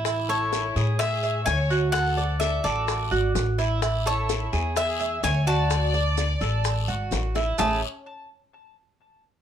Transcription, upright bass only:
\new Staff \with { instrumentName = "Upright bass" } { \clef bass \time 4/4 \key a \major \tempo 4 = 127 a,,4. a,4. d,4~ | d,4. a,,4 gis,,8 a,,4~ | a,,4. e,4. d,4~ | d,4. a,,4 gis,,8 a,,4 |
a,,8 r2. r8 | }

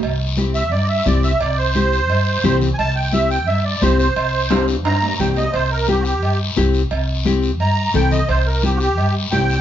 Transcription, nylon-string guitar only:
\new Staff \with { instrumentName = "Nylon-string guitar" } { \time 4/4 \key c \major \tempo 4 = 174 r4 <c' e' g'>8 r4. <c' e' g'>8 r8 | r4 <c' e' g'>8 r4. <c' e' g'>8 r8 | r4 <c' e' g'>8 r4. <c' e' g'>8 r8 | r4 <c' e' g'>8 r4. <c' e' g'>8 r8 |
r4 <c' e' g'>8 r4. <c' e' g'>8 r8 | r4 <c' e' g'>8 r4. <c' e' a'>8 r8 | r4 <c' e' g'>8 r4. <c' e' g'>8 r8 | }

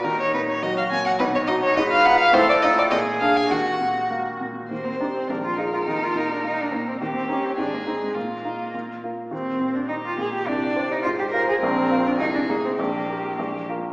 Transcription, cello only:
\new Staff \with { instrumentName = "Cello" } { \time 2/4 \key ees \minor \tempo 4 = 104 ees'4 ges'4 | dis'4 ces''4 | a'4 aes'4 | ges'4. r8 |
\key ees \major bes16 c'16 d'16 c'16 d'16 f'16 ees'16 f'16 | ees'16 f'16 ees'16 d'16 ees'16 d'16 bes16 c'16 | bes16 c'16 des'16 c'16 d'16 bes16 c'16 aes16 | bes4. r8 |
c'8. d'16 ees'16 f'16 aes'16 g'16 | d'8. ees'16 f'16 g'16 bes'16 aes'16 | c'8. d'16 ees'16 d'16 bes16 c'16 | bes4. r8 | }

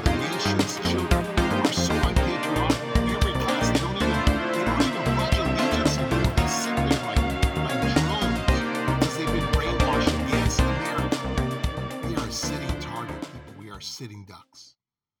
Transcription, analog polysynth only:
\new Staff \with { instrumentName = "Analog polysynth" } { \time 4/4 \key c \minor \tempo 4 = 114 << { r1 | r1 | r1 | r2 r8 <des'' f''>16 <f'' aes''>16 <ges'' bes''>16 <ees'' ges''>16 <des'' f''>16 <c'' ees''>16~ |
<c'' ees''>16 r2. r8. | r1 | r1 | } \\ { <aes ees' f' g' c''>4 r4. <aes ees' f' g' c''>8 r8 <aes ees' f' g' c''>8 | <bes d' ees' g' bes' c''>4 r4. <bes d' ees' g' c''>8 r8 <a d' e' f' c''>8~ | <a d' e' f' c''>4 r4. <a d' e' f' c''>8 r8 <a d' e' f' c''>8 | <bes ees' f' ges' des''>4 r2. |
<bes d' ees' g' c''>4 r4. <bes d' ees' g' c''>8 r8 <bes d' ees' g' bes'>8 | <bes d' ees' c''>4 r2 r8 <f d' e' b' c''>8~ | <f d' e' b' c''>4 r2 r8 <f d' e' c''>8 | } >> }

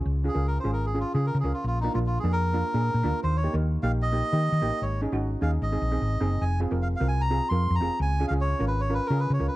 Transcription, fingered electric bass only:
\new Staff \with { instrumentName = "Fingered electric bass" } { \clef bass \time 4/4 \key des \major \tempo 4 = 151 des,8. des,8. aes,,4~ aes,,16 des8 des16 des,16 r16 | bes,,8. bes,,8. f,4~ f,16 bes,8 bes,16 d,16 r16 | ees,8. ees,8. bes,,4~ bes,,16 ees8 ees16 a,,16 r16 | aes,,8. aes,,8. ees,8 aes,,8 bes,,8 aes,,8 ges,,8 |
f,,8. f,,8. c,4~ c,16 f,8 f,16 f,,16 r16 | des,8. des,8. aes,,4~ aes,,16 des8 des16 des,16 r16 | }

